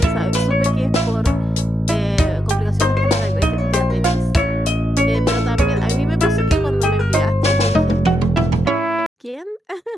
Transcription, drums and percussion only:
0.02 kick, closed hi-hat
0.33 snare, closed hi-hat
0.64 closed hi-hat
0.94 snare, closed hi-hat
1.25 kick, closed hi-hat
1.56 closed hi-hat
1.88 closed hi-hat
2.18 kick, closed hi-hat
2.49 closed hi-hat
2.80 closed hi-hat
3.11 snare, closed hi-hat
3.42 kick, closed hi-hat
3.73 closed hi-hat
4.04 snare, closed hi-hat
4.35 kick, closed hi-hat
4.66 closed hi-hat
4.96 closed hi-hat
5.27 snare, closed hi-hat
5.58 kick, closed hi-hat
5.89 closed hi-hat
6.20 closed hi-hat
6.51 kick, closed hi-hat
6.81 closed hi-hat
7.13 closed hi-hat
7.43 snare
7.59 snare
7.75 high tom
7.90 high tom
8.05 mid tom
8.21 mid tom
8.37 floor tom
8.52 floor tom

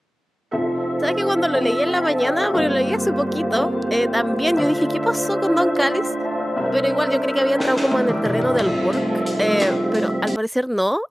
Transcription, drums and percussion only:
7.60 snare
7.77 snare
7.91 high tom
8.09 mid tom
8.25 mid tom
8.41 floor tom
8.59 kick, crash
8.93 closed hi-hat
9.26 closed hi-hat
9.60 cross-stick, closed hi-hat
9.94 closed hi-hat
10.27 closed hi-hat

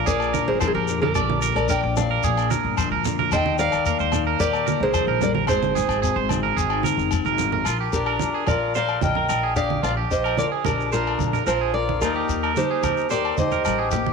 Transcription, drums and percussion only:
0.07 shekere
0.20 low agogo, shekere
0.34 high conga, shekere
0.60 low agogo, shekere
0.88 shekere
1.03 high conga
1.15 low conga, low agogo, shekere
1.30 high conga
1.42 shekere
1.56 low agogo, shekere
1.69 shekere
1.97 low conga, low agogo, shekere
2.24 shekere
2.37 low agogo, shekere
2.51 high conga, shekere
2.77 low agogo, shekere
3.05 low conga, shekere
3.19 high conga
3.32 low conga, low agogo, shekere
3.46 high conga
3.58 shekere
3.72 low agogo, shekere
3.86 shekere
3.99 shekere
4.12 low conga, low agogo, shekere
4.40 shekere
4.53 low agogo, shekere
4.67 high conga, shekere
4.94 low agogo, shekere
5.21 low conga, shekere
5.35 high conga
5.47 low conga, low agogo, shekere
5.62 high conga, shekere
5.76 low conga, shekere
5.89 low agogo, shekere
6.04 shekere
6.29 high conga, low conga, low agogo, shekere
6.58 shekere
6.70 low agogo
6.83 high conga, shekere
6.99 shekere
7.11 low agogo, shekere
7.25 high conga, shekere
7.38 low conga, shekere
7.52 low conga
7.65 low agogo, shekere
7.93 shekere
8.06 low agogo
8.19 high conga, shekere
8.47 low conga, low agogo, shekere
8.75 shekere
8.89 low agogo
9.01 high conga, shekere
9.15 low conga
9.29 low agogo, shekere
9.56 shekere
9.70 high conga
9.83 low agogo, shekere
10.11 shekere
10.26 low agogo
10.37 high conga, shekere
10.65 high conga, low conga, low agogo, shekere
10.80 shekere
10.92 shekere
11.07 low agogo
11.19 high conga, shekere
11.33 low conga, shekere
11.47 low agogo, shekere
11.89 high conga
12.01 low agogo, shekere
12.29 shekere
12.44 low agogo
12.56 high conga, shekere
12.83 high conga, low conga, low agogo, shekere
12.97 shekere
13.10 shekere
13.25 low agogo
13.38 high conga, shekere
13.51 low conga, shekere
13.65 low agogo, shekere
13.91 low conga, shekere
14.06 high conga

